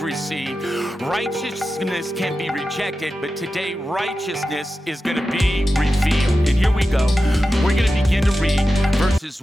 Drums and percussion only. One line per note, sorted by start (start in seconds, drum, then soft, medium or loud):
0.11 closed hi-hat medium
0.46 closed hi-hat medium
0.64 closed hi-hat soft
0.81 closed hi-hat medium
1.17 closed hi-hat medium
1.26 low woodblock soft
1.52 closed hi-hat medium
1.61 low woodblock medium
1.70 closed hi-hat soft
1.87 closed hi-hat medium
2.05 closed hi-hat soft
2.23 closed hi-hat medium
2.40 closed hi-hat soft
2.49 low woodblock medium
2.58 closed hi-hat medium
2.67 low woodblock soft
2.93 closed hi-hat medium
3.28 closed hi-hat medium
3.46 closed hi-hat soft
3.64 closed hi-hat medium
3.99 closed hi-hat medium
4.08 low woodblock soft
4.16 closed hi-hat soft
4.34 closed hi-hat medium
4.43 low woodblock medium
4.52 closed hi-hat soft
5.05 snare medium
5.17 snare medium
5.28 snare medium
5.40 kick loud
5.40 closed hi-hat medium
5.67 tambourine medium
5.76 closed hi-hat medium
5.76 low woodblock medium
5.85 snare soft
5.94 closed hi-hat soft
5.94 tambourine soft
6.02 low woodblock medium
6.11 snare loud
6.11 closed hi-hat medium
6.20 tambourine medium
6.29 closed hi-hat soft
6.46 closed hi-hat medium
6.64 kick loud
6.64 closed hi-hat soft
6.64 low woodblock medium
6.81 kick loud
6.81 closed hi-hat medium
6.99 closed hi-hat soft
7.08 tambourine medium
7.17 closed hi-hat medium
7.17 low woodblock medium
7.34 kick medium
7.34 closed hi-hat soft
7.34 tambourine soft
7.43 low woodblock medium
7.52 snare loud
7.52 closed hi-hat medium
7.70 closed hi-hat soft
7.78 kick loud
7.78 snare soft
7.87 closed hi-hat medium
8.05 kick medium
8.05 closed hi-hat soft
8.22 kick loud
8.22 closed hi-hat soft
8.25 closed hi-hat soft
8.28 closed hi-hat medium
8.31 closed hi-hat medium
8.34 closed hi-hat medium
8.37 closed hi-hat medium
8.49 tambourine medium
8.58 closed hi-hat medium
8.58 low woodblock medium
8.67 snare soft
8.76 closed hi-hat soft
8.76 tambourine soft
8.84 low woodblock medium
8.93 snare loud
8.93 closed hi-hat medium
9.02 tambourine medium
9.11 closed hi-hat soft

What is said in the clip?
received, righteousness can be rejected, but today righteousness is going to be revealed. And here we go. We're going to begin to read verses